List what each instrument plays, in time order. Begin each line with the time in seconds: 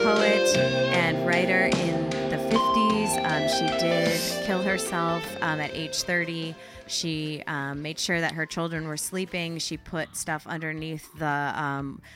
Already playing: fingered electric bass B1, tonewheel organ G3 D4 F4, lead electric guitar A#4
0.16 snare, ride
0.21 lead electric guitar C5
0.54 fingered electric bass C2, tonewheel organ A#3 C4 E4 G4, kick, ride
0.94 ride
1.33 ride
1.72 fingered electric bass D2, snare, ride
2.11 ride
2.51 kick, snare, ride
2.56 lead electric guitar C6
2.90 fingered electric bass E2, kick, ride
2.94 lead electric guitar A5
3.13 lead electric guitar G5
3.29 ride
3.33 lead electric guitar E5
3.52 lead electric guitar G5
3.68 ride
3.72 lead electric guitar E5
3.91 lead electric guitar D5
4.05 fingered electric bass F2, snare, ride
4.12 lead electric guitar C5
4.31 lead electric guitar D5
4.45 ride
4.50 lead electric guitar C5
4.69 lead electric guitar A4
4.85 lead electric guitar G4, ride
5.08 lead electric guitar A4
5.23 fingered electric bass G2, tonewheel organ A#3 C#4 F4 G#4, kick, ride
5.28 lead electric guitar C5
5.62 tonewheel organ G3 C4 E4 A#4, ride
6.04 ride
6.42 fingered electric bass A2, snare, ride
6.81 ride
7.19 ride
7.59 fingered electric bass A#2, kick, snare
8.00 snare
8.39 lead electric guitar C6, snare
8.76 fingered electric bass G2, snare
8.81 lead electric guitar A#5
8.97 snare
9.17 lead electric guitar G5, snare
9.37 snare
9.55 lead electric guitar E5, snare
9.75 snare